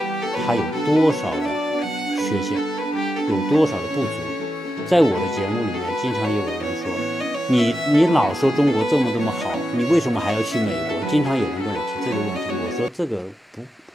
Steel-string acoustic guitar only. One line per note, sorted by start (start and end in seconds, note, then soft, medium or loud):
0.00 0.23 E3 medium
0.00 0.24 G3 medium
0.00 0.23 B3 medium
0.00 0.22 G4 medium
0.23 0.36 E3 soft
0.23 0.36 G3 soft
0.23 0.36 B3 soft
0.23 0.36 G4 medium
0.36 0.60 E2 medium
0.36 0.60 B2 medium
0.36 0.60 E3 medium
0.36 0.59 G3 medium
0.36 0.58 B3 medium
0.36 0.57 G4 loud
0.58 0.73 E3 soft
0.58 0.73 G3 medium
0.58 0.72 B3 soft
0.58 0.73 G4 medium
0.73 0.96 B2 medium
0.73 0.97 F#3 medium
0.73 0.97 B3 medium
0.73 0.96 D4 medium
0.73 0.94 F#4 medium
0.95 1.09 B3 soft
0.95 1.09 D4 medium
0.95 1.10 F#4 medium
1.09 1.33 B2 medium
1.09 1.33 F#3 medium
1.09 1.33 B3 medium
1.09 1.33 D4 medium
1.09 1.32 F#4 medium
1.33 1.47 B3 soft
1.33 1.47 D4 soft
1.33 1.47 F#4 medium
1.47 1.70 F#3 medium
1.47 1.71 B3 medium
1.47 1.70 D4 medium
1.47 1.69 F#4 medium
1.70 1.82 B3 soft
1.70 1.82 D4 soft
1.70 1.83 F#4 soft
1.82 2.06 B2 medium
1.82 2.07 F#3 medium
1.82 2.06 B3 medium
1.82 2.05 D4 medium
1.82 2.03 F#4 medium
2.05 2.19 B3 soft
2.05 2.20 D4 medium
2.05 2.19 F#4 medium
2.20 2.44 G3 medium
2.20 2.44 B3 medium
2.20 2.43 D4 medium
2.20 2.42 A4 medium
2.43 2.55 B3 medium
2.43 2.56 D4 medium
2.43 2.56 A4 medium
2.56 2.80 G3 medium
2.56 2.80 B3 medium
2.56 2.80 D4 medium
2.56 2.79 A4 medium
2.80 2.92 B3 soft
2.80 2.93 D4 soft
2.80 2.94 A4 medium
2.93 3.17 G3 medium
2.93 3.17 B3 medium
2.93 3.17 D4 medium
2.93 3.16 A4 medium
3.17 3.30 B3 soft
3.17 3.31 D4 medium
3.17 3.30 A4 medium
3.30 3.54 G3 medium
3.30 3.54 B3 medium
3.30 3.53 D4 medium
3.30 3.51 A4 medium
3.53 3.66 B3 soft
3.53 3.67 D4 soft
3.53 3.66 A4 medium
3.65 3.90 A2 medium
3.65 3.90 E3 medium
3.65 3.89 A3 medium
3.65 3.88 C#4 medium
3.65 3.87 A4 medium
3.88 4.01 A3 soft
3.88 4.02 C#4 medium
3.88 4.02 A4 medium
4.01 4.26 A2 medium
4.01 4.26 E3 medium
4.01 4.26 A3 medium
4.01 4.26 C#4 medium
4.01 4.25 A4 medium
4.26 4.38 A3 medium
4.26 4.39 C#4 medium
4.26 4.40 A4 medium
4.39 4.63 E3 medium
4.39 4.63 A3 medium
4.39 4.64 C#4 medium
4.39 4.62 A4 medium
4.64 4.76 A3 soft
4.64 4.77 C#4 medium
4.64 4.77 A4 medium
4.77 5.00 A2 medium
4.77 5.00 E3 medium
4.77 5.00 A3 loud
4.77 4.99 C#4 medium
4.77 4.98 A4 medium
4.99 5.13 A3 soft
4.99 5.13 C#4 soft
4.99 5.13 A4 medium
5.13 5.37 B2 medium
5.13 5.37 D#3 medium
5.13 5.37 G#3 medium
5.13 5.37 D#4 medium
5.13 5.36 F#4 medium
5.37 5.49 G#3 soft
5.37 5.50 D#4 soft
5.37 5.50 F#4 soft
5.49 5.73 B2 medium
5.49 5.74 D#3 medium
5.49 5.74 G#3 medium
5.49 5.74 D#4 medium
5.49 5.73 F#4 medium
5.74 5.86 G#3 soft
5.74 5.87 D#4 soft
5.74 5.87 F#4 medium
5.86 6.10 D#3 medium
5.86 6.11 G#3 medium
5.86 6.11 D#4 medium
5.86 6.10 F#4 medium
6.11 6.24 G#3 soft
6.11 6.24 D#4 soft
6.11 6.24 F#4 medium
6.24 6.47 B2 medium
6.24 6.48 D#3 medium
6.24 6.47 G#3 medium
6.24 6.46 D#4 medium
6.24 6.45 F#4 medium
6.46 6.61 G#3 soft
6.46 6.61 D#4 soft
6.46 6.60 F#4 medium
6.60 6.84 A2 medium
6.60 6.84 E3 medium
6.60 6.84 B3 medium
6.60 6.83 C#4 medium
6.60 6.82 E4 medium
6.83 6.96 B3 soft
6.83 6.97 C#4 medium
6.83 6.97 E4 medium
6.96 7.20 A2 medium
6.96 7.20 E3 medium
6.96 7.20 B3 medium
6.96 7.20 C#4 medium
6.96 7.19 E4 medium
7.20 7.33 B3 soft
7.20 7.34 C#4 soft
7.20 7.34 E4 medium
7.33 7.57 E3 medium
7.33 7.57 B3 medium
7.33 7.57 C#4 medium
7.33 7.55 E4 medium
7.57 7.70 B3 soft
7.57 7.71 C#4 medium
7.57 7.71 E4 medium
7.70 7.94 A2 medium
7.70 7.94 E3 medium
7.70 7.94 B3 medium
7.70 7.94 C#4 medium
7.70 7.93 E4 medium
7.94 8.06 B3 soft
7.94 8.07 C#4 medium
7.94 8.07 E4 medium
8.06 8.30 E2 medium
8.06 8.30 B2 medium
8.06 8.30 F#3 medium
8.06 8.30 G#3 medium
8.06 8.29 B3 medium
8.06 8.28 E4 medium
8.29 8.42 F#3 soft
8.29 8.42 G#3 soft
8.29 8.42 B3 medium
8.29 8.42 E4 medium
8.41 8.66 E2 medium
8.41 8.67 B2 medium
8.41 8.66 F#3 medium
8.41 8.66 G#3 medium
8.41 8.65 B3 medium
8.41 8.64 E4 medium
8.65 8.78 F#3 soft
8.65 8.79 G#3 soft
8.65 8.79 B3 medium
8.65 8.80 E4 medium
8.79 9.04 F#3 medium
8.79 9.03 G#3 medium
8.79 9.03 B3 medium
8.79 9.02 E4 medium
9.03 9.16 F#3 soft
9.03 9.16 G#3 soft
9.03 9.17 B3 soft
9.03 9.17 E4 medium
9.16 9.40 E2 medium
9.16 9.41 B2 medium
9.16 9.41 F#3 medium
9.16 9.40 G#3 medium
9.16 9.39 B3 medium
9.16 9.38 E4 medium
9.39 9.52 F#3 soft
9.39 9.53 G#3 soft
9.39 9.52 B3 medium
9.39 9.53 E4 medium
9.53 9.77 A2 medium
9.53 9.77 E3 medium
9.53 9.77 B3 medium
9.53 9.76 C#4 medium
9.53 9.74 E4 medium
9.76 9.89 B3 soft
9.76 9.89 C#4 medium
9.76 9.89 E4 soft
9.89 10.13 A2 medium
9.89 10.14 E3 medium
9.89 10.14 B3 medium
9.89 10.12 C#4 medium
9.89 10.11 E4 medium
10.12 10.25 B3 soft
10.12 10.27 C#4 soft
10.12 10.27 E4 medium
10.26 10.50 E3 medium
10.26 10.50 B3 medium
10.26 10.50 C#4 medium
10.26 10.50 E4 medium
10.51 10.64 B3 soft
10.51 10.64 C#4 medium
10.51 10.65 E4 medium
10.65 10.88 A2 medium
10.65 10.88 E3 medium
10.65 10.88 B3 medium
10.65 10.87 C#4 medium
10.65 10.86 E4 medium
10.87 11.02 B3 soft
10.87 11.01 C#4 soft
10.87 11.01 E4 medium
11.01 11.25 F#2 medium
11.01 11.25 C#3 medium
11.01 11.24 F#3 medium
11.01 11.23 A3 medium
11.01 11.22 C#4 medium
11.01 11.21 F#4 medium
11.22 11.36 F#3 soft
11.22 11.36 A3 soft
11.22 11.36 C#4 soft
11.22 11.37 F#4 medium
11.36 11.60 F#2 medium
11.36 11.61 C#3 medium
11.36 11.61 F#3 medium
11.36 11.61 A3 medium
11.36 11.61 C#4 medium
11.36 11.59 F#4 medium
11.60 11.72 F#3 soft
11.60 11.72 A3 soft
11.60 11.73 C#4 soft
11.60 11.73 F#4 soft
11.73 11.97 F#3 medium
11.73 11.97 A3 medium
11.73 11.96 C#4 medium
11.73 11.95 F#4 medium
11.96 12.10 F#3 soft
11.96 12.10 A3 soft
11.96 12.10 C#4 soft
11.96 12.11 F#4 medium
12.10 12.35 F#2 medium
12.10 12.34 C#3 medium
12.10 12.35 F#3 medium
12.10 12.35 A3 medium
12.10 12.34 C#4 medium
12.10 12.34 F#4 medium
12.35 12.48 F#3 soft
12.35 12.48 A3 soft
12.35 12.48 C#4 soft
12.35 12.48 F#4 medium
12.47 12.71 E2 medium
12.47 12.71 B2 medium
12.47 12.72 E3 medium
12.47 12.72 G#3 medium
12.47 12.71 B3 medium
12.47 12.70 F#4 medium
12.71 12.85 E3 soft
12.71 12.86 G#3 medium
12.71 12.86 B3 soft
12.71 12.85 F#4 medium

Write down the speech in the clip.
它有多少的缺陷，有多少的不足，在我的节目里面，经常有人说，你你老说中国这么这么好，你为什么还要去美国？经常有人跟我提这个问题，我说这个不，